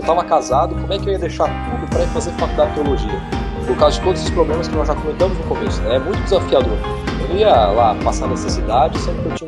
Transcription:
<<
  \new Staff \with { instrumentName = "Synth pluck" } { \time 4/4 \key ees \mixolydian \tempo 4 = 128 r1 | bes'8 bes''8 bes'''8 bes''8 bes'8 bes''8 bes''8 bes'8 | bes'8 bes''8 bes'''8 bes''8 bes'8 bes''8 bes''8 bes'8 | c''8 c'''8 c''''8 c'''8 c''8 c'''8 c'''8 c''8 |
c''8 c'''8 c''''8 c'''8 c''8 c'''8 c'''8 c''8 | }
  \new Staff \with { instrumentName = "Clean electric guitar" } { \time 4/4 \key ees \mixolydian ees'2. r4 | r4 f'4 g'8 aes'8 g'4 | f'8 ees'2 r4. | r4 f'4 g'8 aes'8 g'4 |
f'8 ees'2 r4. | }
  \new Staff \with { instrumentName = "Grand piano" } { \time 4/4 \key ees \mixolydian <g c' ees' g'>4 r2 <g c' ees' g'>8. r16 | <g bes ees' g'>4~ <g bes ees' g'>16 r16 <g bes ees' g'>4. r8. <g bes ees' g'>16 | <g bes ees' g'>4~ <g bes ees' g'>16 r16 <g bes ees' f'>4. r8. <g bes ees' bes'>16 | <f aes c' f'>4~ <f aes c' f'>16 r16 <f aes c' f'>4. r8. <f aes c' g'>16 |
<f aes c' f'>4~ <f aes c' f'>16 r16 <f aes c' f'>4. r8. <f aes c' f'>16 | }
  \new Staff \with { instrumentName = "String machine" } { \clef bass \time 4/4 \key ees \mixolydian << { r1 | bes1~ | bes1 | c'1 |
bes1 | } \\ { r1 | <ees g>1~ | <ees g>1 | <f aes>1~ |
<f aes>1 | } >> }
  \new Staff \with { instrumentName = "Double bass" } { \clef bass \time 4/4 \key ees \mixolydian r4 c,8 c,8 c,8 c,8 c,8 d,8 | ees,8 ees,8 ees,8 ees,8 ees,8 bes,,8 c,8 d,8 | ees,8 ees,8 ees,8 ees,8 ees,8 bes,,8 c,8 ees,8 | f,8 f,8 f,8 f,8 f,8 c,8 d,8 ees,8 |
f,8 f,8 f,8 f,8 f,8 c,8 d,8 f,,8 | }
  \new DrumStaff \with { instrumentName = "Drums" } \drummode { \time 4/4 r4 r4 r4 r4 | <cymc bd>4 <bd sn>4 bd4 <bd sn>4 | bd4 <bd sn>4 bd4 <bd sn>4 | bd4 <bd sn>4 bd4 <bd sn>4 |
bd4 <bd sn>4 bd4 <bd sn>4 | }
>>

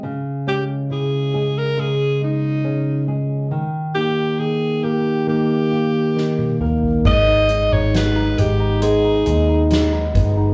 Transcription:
<<
  \new Staff \with { instrumentName = "Alto saxophone" } { \time 4/4 \key gis \minor \tempo 4 = 68 r8 g'8 gis'8. ais'16 gis'8 dis'4 r8 | r8 g'8 gis'8 g'8 g'4. r8 | dis''8. cis''16 b'8 g'8 gis'4 r4 | }
  \new Staff \with { instrumentName = "Nylon-string guitar" } { \time 4/4 \key gis \minor cis8 cis'8 e'8 gis'8 gis4 cis'8 gis'8 | dis8 dis'4 ais'8 ais8 g'8 dis'8 ais'8 | r8 dis'8 b4 b8 gis'8 dis'8 b8 | }
  \new Staff \with { instrumentName = "French horn section" } { \time 4/4 \key gis \minor r1 | r1 | <gis b dis'>1 | }
  \new Staff \with { instrumentName = "Tine electric piano" } { \clef bass \time 4/4 \key gis \minor cis8 gis8 cis8 gis8 cis8 gis8 cis8 gis8 | dis8 ais8 dis8 ais8 dis8 ais8 dis8 ais8 | gis16 dis'16 gis16 dis'16 gis16 dis'16 gis16 dis'16 gis16 dis'16 gis16 dis'16 gis16 dis'16 gis16 dis'16 | }
  \new Staff \with { instrumentName = "Fingered electric bass" } { \clef bass \time 4/4 \key gis \minor r1 | r1 | gis,,8. gis,,8. gis,,4 dis,4 g,,8 | }
  \new DrumStaff \with { instrumentName = "Drums" } \drummode { \time 4/4 r4 r4 r4 r4 | r4 r4 r4 sn16 tommh16 toml16 tomfh16 | <cymc bd>8 hh8 <hh sn>8 hh8 hh8 hh8 <hh sn>8 <hh bd>8 | }
>>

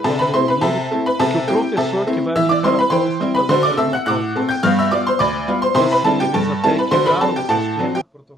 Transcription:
<<
  \new Staff \with { instrumentName = "Honky-tonk piano" } { \time 2/4 \key a \dorian \tempo 4 = 105 <a' a''>16 <b' b''>16 <c'' c'''>16 <b' b''>16 <a' e'' a''>8. <b' b''>16 | <a' e'' a''>8 <g' g''>8 <a' e'' a''>8 r8 | \key c \major <e'' e'''>16 <d'' d'''>16 <c'' c'''>16 <b' b''>16 <c'' g'' c'''>8. <b' b''>16 | <c'' c'''>16 <d'' d'''>16 <e'' e'''>16 <fis'' fis'''>16 <fis'' d''' fis'''>8. <g'' g'''>16 |
<f'' f'''>16 <e'' e'''>16 <d'' d'''>16 <c'' c'''>16 <d'' b'' d'''>8. <c'' c'''>16 | <c'' c'''>16 <b' b''>16 <a' a''>16 <g' g''>16 <a' a''>8 <a' a''>16 <b' b''>16 | <c'' c'''>16 <b' b''>16 <a' a''>16 <g' g''>16 <a' fis'' a''>8. <g' g''>16 | }
  \new Staff \with { instrumentName = "Honky-tonk piano" } { \time 2/4 \key a \dorian c8 <a c' e'>8 c8 <a c' e'>8 | c8 <a c' e'>8 c8 <a c' e'>8 | \key c \major e8 <g c' e'>8 e8 <g c' e'>8 | <d fis'>8 <a c' a'>8 a,8 <a c' a'>8 |
<g, b>8 <g b f'>8 d,8 <g b f'>8 | <c e'>8 <g c' e'>8 g,8 <g c' e'>8 | <d fis'>8 <fis c' d'>8 a,8 <fis c' d'>8 | }
>>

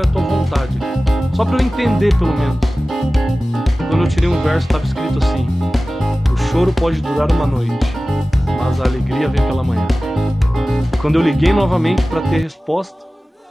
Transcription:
<<
  \new Staff \with { instrumentName = "Clean electric guitar" } { \time 4/4 \key f \dorian \tempo 4 = 116 r16 <c' ees' aes'>16 <c' ees' aes'>16 r8. <c' ees' aes'>16 r16 <c' ees' aes'>16 r8 <c' ees' aes'>16 r16 <c' ees' bes'>16 <c' ees' aes'>16 r16 | r16 <c' d' aes'>16 <c' d' aes'>16 r8. <c' d' aes'>16 r16 <c' d' aes'>16 r8 <c' d' aes'>16 r16 <c' d' bes'>16 <c' d' aes'>16 r16 | r16 <c' ees' aes'>16 <c' ees' aes'>16 r8. <c' ees' aes'>16 r16 <c' ees' aes'>16 r8 <c' ees' aes'>16 r16 <c' ees' bes'>16 <c' ees' aes'>16 r16 | r16 <c' d' aes'>16 <c' d' aes'>16 r8. <c' d' aes'>16 r16 <c' d' aes'>16 r8 <c' d' aes'>16 r16 <c' d' bes'>16 <c' d' aes'>16 r16 |
r16 <c' ees' aes'>16 <c' ees' aes'>16 r8. <c' ees' aes'>16 r16 <c' ees' aes'>16 r8 <c' ees' aes'>16 r16 <c' ees' bes'>16 <c' ees' aes'>16 r16 | r16 <c' d' aes'>16 <c' d' aes'>16 r8. <c' d' aes'>16 r16 <c' d' aes'>16 r8 <c' d' aes'>16 r16 <c' d' bes'>16 <c' d' aes'>16 r16 | }
  \new Staff \with { instrumentName = "Fingered electric bass" } { \clef bass \time 4/4 \key f \dorian f,,8 f,,8 r16 c,16 r16 c,16 r16 f,,16 f,8 r8 aes,,8 | bes,,8 bes,,8 r16 d,16 r16 d,16 r16 bes,,16 bes,8 r8 g,,8 | f,,8 f,,8 r16 c,16 r16 c,16 r16 f,,16 f,8 r8 aes,,8 | bes,,8 bes,,8 r16 d,16 r16 d,16 r16 bes,,16 bes,8 r8 g,,8 |
f,,8 f,,8 r16 c,16 r16 c,16 r16 f,,16 f,8 r8 aes,,8 | bes,,8 bes,,8 r16 d,16 r16 d,16 r16 bes,,16 bes,8 r8 g,,8 | }
  \new DrumStaff \with { instrumentName = "Drums" } \drummode { \time 4/4 <hh bd>16 hh16 hho16 <hh sn>16 <bd sn>16 hh16 hho16 hh16 <hh bd>16 hh16 hho16 hh16 <bd sn>16 hh16 hho16 hh16 | <hh bd>16 hh16 hho16 hh16 <bd sn>16 hh16 hho16 hh16 <hh bd>16 hh16 hho16 hh16 <bd sn>16 tommh16 toml16 tomfh16 | <cymc bd>16 hh16 hho16 <hh sn>16 <bd sn>16 hh16 hho16 hh16 <hh bd>16 hh16 hho16 hh16 <bd sn>16 hh16 hho16 hh16 | <hh bd>16 hh16 hho16 <hh sn>16 <bd sn>16 hh16 hho16 hh16 <hh bd>16 hh16 hho16 hh16 <bd sn>16 hh16 hho16 hh16 |
<hh bd>16 hh16 hho16 <hh sn>16 <bd sn>16 hh16 hho16 hh16 <hh bd>16 hh16 hho16 hh16 <bd sn>16 hh16 hho16 hh16 | <hh bd>16 hh16 hho16 <hh sn>16 <bd sn>16 hh16 hho16 hh16 <hh bd>16 hh16 hho16 hh16 <bd sn>16 hh16 hho16 hh16 | }
>>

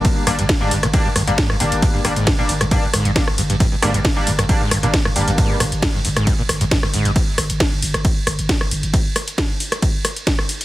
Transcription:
<<
  \new Staff \with { instrumentName = "Analog polysynth" } { \time 4/4 \key g \phrygian \tempo 4 = 135 <g bes d'>8 <g bes d'>16 r8 <g bes d'>16 r8 <g bes d'>16 r8 <g bes d'>16 r8 <g bes d'>8~ | <g bes d'>8 <g bes d'>16 r8 <g bes d'>16 r8 <g bes d'>16 r8. <g bes d'>16 r8. | r8 <g bes d'>16 r8 <g bes d'>16 r8 <g bes d'>16 r8 <g bes d'>16 r8 <g bes d'>8~ | <g bes d'>8 r2. r8 |
r1 | r1 | }
  \new Staff \with { instrumentName = "Acid bass" } { \clef bass \time 4/4 \key g \phrygian bes,16 r16 g,16 g,16 g,16 aes,16 g,16 bes,16 r16 g,16 g,16 g,16 aes,16 g,16 bes,16 r16 | g,16 g,16 g,16 aes,16 g,16 bes,16 r16 g,16 g,16 g,16 aes,16 g,16 bes,16 r16 g,16 g,16 | g,16 g,16 aes,16 g,16 bes,16 r16 g,16 g,16 g,16 aes,16 g,16 bes,16 r16 g,16 g,16 g,16 | aes,16 g,16 bes,16 r16 g,16 g,16 g,16 aes,16 g,16 bes,16 r16 g,16 g,16 g,16 aes,16 g,16 |
r1 | r1 | }
  \new Staff \with { instrumentName = "808-style bass" } { \clef bass \time 4/4 \key g \phrygian r8 g,,16 g,,16 r16 g,,16 g,,16 g,,16 r8 g,,16 g,,16 r16 g,,16 g,,16 g,,16 | r8 g,,16 g,,16 r16 g,,16 g,,16 g,,16 r8 g,,16 g,,16 r16 g,,16 g,,16 g,,16 | r8 g,,16 g,,16 r16 g,,16 g,,16 g,,16 r8 g,,16 g,,16 r16 g,,16 g,,16 g,,16 | r8 g,,16 g,,16 r16 g,,16 g,,16 g,,16 r8 g,,16 g,,16 r16 g,,16 g,,16 g,,16 |
r8 g,,16 g,,16 r16 g,,16 g,,16 g,,16 r8 g,,16 g,,16 r16 g,,16 g,,16 g,,16 | r1 | }
  \new DrumStaff \with { instrumentName = "Drums" } \drummode { \time 4/4 <hh bd cymr>8 <hho ss>16 hh16 <hh bd cymr sn>8 hho16 <hh ss>16 <hh bd cymr>8 <hho ss>16 hh16 <hh bd cymr sn>16 ss16 hho16 hh16 | <hh bd cymr>8 <hho ss>16 hh16 <hh bd cymr sn>8 hho16 <hh ss>16 <hh bd cymr>8 <hho ss>16 hh16 <hh bd cymr sn>16 ss16 hho16 hh16 | <hh bd cymr>8 <hho ss>16 hh16 <hh bd cymr sn>8 hho16 <hh ss>16 <hh bd cymr>8 <hho ss>16 hh16 <hh bd cymr sn>16 ss16 hho16 hh16 | <hh bd cymr>8 <hho ss>16 hh16 <hh bd cymr sn>8 hho16 <hh ss>16 <hh bd cymr>8 <hho ss>16 hh16 <hh bd cymr sn>16 ss16 hho16 hh16 |
<hh bd cymr>8 <hho ss>16 hh16 <hh bd cymr sn>8 hho16 <hh ss>16 <hh bd cymr>8 <hho ss>16 hh16 <hh bd cymr sn>16 ss16 hho16 hh16 | <hh bd cymr>8 <hho ss>16 hh16 <hh bd cymr sn>8 hho16 <hh ss>16 <hh bd cymr>8 <hho ss>16 hh16 <hh bd cymr sn>16 ss16 hho16 hh16 | }
>>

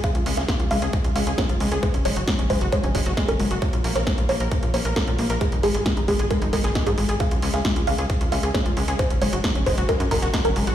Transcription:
<<
  \new Staff \with { instrumentName = "Synth pluck" } { \time 4/4 \key des \major \tempo 4 = 134 f''8 r16 f''8 r16 f''8. r16 f''16 r16 des''8. r16 | c''16 r16 des''8. r16 c''16 r16 des''16 r16 des''8 r16 bes'8 r16 | des''8 r16 des''8 r16 des''8. r16 des''16 r16 bes'8. r16 | aes'16 r16 aes'8. r16 aes'16 r16 bes'16 r16 bes'8 r16 aes'8 r16 |
f''8 r16 f''8 r16 f''8. r16 f''16 r16 des''8. r16 | c''16 r16 des''8. r16 c''16 r16 bes'16 r16 bes'8 r16 bes'8 r16 | }
  \new Staff \with { instrumentName = "Synth arpeggio sound" } { \time 4/4 \key des \major aes16 f'16 aes16 aes'16 aes16 f'16 aes16 aes'16 aes16 f'16 aes16 aes'16 aes16 f'16 aes16 aes'16 | aes16 des'16 aes16 ges'16 aes16 des'16 aes16 ges'16 aes16 des'16 aes16 ges'16 aes16 des'16 aes16 ges'16 | bes16 f'16 bes16 bes'16 bes16 f'16 bes16 bes'16 bes16 f'16 bes16 bes'16 bes16 f'16 bes16 bes'16 | aes16 ees'16 aes16 aes'16 aes16 ees'16 aes16 aes'16 aes16 ees'16 aes16 aes'16 aes16 ees'16 aes16 aes'16 |
aes16 f'16 aes16 aes'16 aes16 f'16 aes16 aes'16 aes16 f'16 aes16 aes'16 aes16 f'16 aes16 aes'16 | aes16 des'16 aes16 ges'16 aes16 des'16 aes16 ges'16 aes16 des'16 aes16 ges'16 aes16 des'16 aes16 ges'16 | }
  \new Staff \with { instrumentName = "Analog synth bass" } { \clef bass \time 4/4 \key des \major r16 des,16 des,16 des,16 r16 des,16 des,16 des,16 r16 des,16 des,16 des,16 r16 aes,,16 des,16 des,16 | r16 ges,,16 ges,,16 ges,,16 r16 ges,,16 ges,,16 ges,,16 r16 ges,,16 ges,,16 ges,,16 r16 ges,,16 ges,,16 ges,,16 | r16 bes,,16 bes,,16 bes,,16 r16 bes,,16 bes,,16 bes,,16 r16 bes,,16 bes,,16 bes,,16 r16 bes,16 bes,,16 bes,,16 | r16 aes,,16 aes,,16 aes,,16 r16 aes,,16 aes,,16 aes,,16 r16 aes,,16 aes,,16 aes,,16 r16 aes,16 aes,,16 aes,,16 |
r16 des,16 des,16 des,16 r16 des,16 des,16 des,16 r16 des,16 des,16 des,16 r16 aes,,16 des,16 des,16 | r16 ges,,16 ges,,16 ges,,16 r16 ges,,16 ges,,16 ges,,16 r16 ges,16 ges,,16 ges,,16 r16 ges,,16 ges,,16 aes,,16 | }
  \new DrumStaff \with { instrumentName = "Drums" } \drummode { \time 4/4 <hh bd>16 hh16 hho16 <hh sn>16 <hh bd sn>16 hh16 hho16 hh16 <hh bd>16 hh16 hho16 hh16 <hh bd sn>16 hh16 hho16 hh16 | <hh bd>16 hh16 hho16 hh16 <hh bd sn>16 hh16 <hho bd>16 hh16 <hh bd>16 hh16 <hho bd>16 <hh sn>16 <hh bd sn>16 hh16 hho16 hh16 | <hh bd>16 hh16 hho16 <hh sn>16 <hh bd sn>16 hh16 hho16 hh16 <hh bd>16 hh16 hho16 hh16 <hh bd sn>16 hh16 hho16 hh16 | <hh bd>16 hh16 hho16 hh16 <hh bd sn>16 hh16 <hho bd>16 hh16 <hh bd>16 hh16 <hho bd>16 <hh sn>16 <hh bd sn>16 hh16 hho16 hh16 |
<hh bd>16 hh16 hho16 <hh sn>16 <hh bd sn>16 hh16 hho16 hh16 <hh bd>16 hh16 hho16 hh16 <hh bd sn>16 hh16 hho16 hh16 | <hh bd>16 hh16 hho16 hh16 <hh bd sn>16 hh16 <hho bd>16 hh16 <hh bd>16 hh16 <hho bd>16 <hh sn>16 <hh bd sn>16 hh16 hho16 hh16 | }
>>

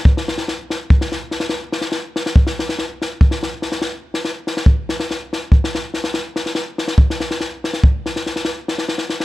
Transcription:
\new DrumStaff \with { instrumentName = "Drums" } \drummode { \time 11/8 \tempo 4 = 143 bd16 sn16 sn16 sn16 sn8 sn8 bd16 sn16 sn8 sn16 sn16 sn8 sn16 sn16 sn8 sn16 sn16 | bd16 sn16 sn16 sn16 sn8 sn8 bd16 sn16 sn8 sn16 sn16 sn8. sn16 sn8 sn16 sn16 | bd8 sn16 sn16 sn8 sn8 bd16 sn16 sn8 sn16 sn16 sn8 sn16 sn16 sn8 sn16 sn16 | bd16 sn16 sn16 sn16 sn8 sn16 sn16 bd8 sn16 sn16 sn16 sn16 sn8 sn16 sn16 sn16 sn16 sn16 sn16 | }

